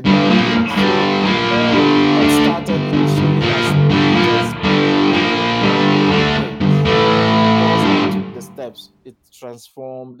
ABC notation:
X:1
M:4/4
L:1/8
Q:1/4=123
K:Gm
V:1 name="Distorted electric guitar" clef=bass
[G,,D,G,] [B,,F,B,] z [G,,D,G,]2 [B,,F,B,]2 [G,,D,G,]- | [G,,D,G,] [D,A,D] z [G,,D,] [G,,D,] [G,,D,] [B,,F,B,] [G,,D,] | [G,,D,G,] [B,,F,B,] z [G,,D,G,]2 [B,,F,B,]2 [G,,D,G,]- | [G,,D,G,] [D,A,D] z [G,,D,] [A,,=E,A,]4 |
[G,,D,G,] z6 z |]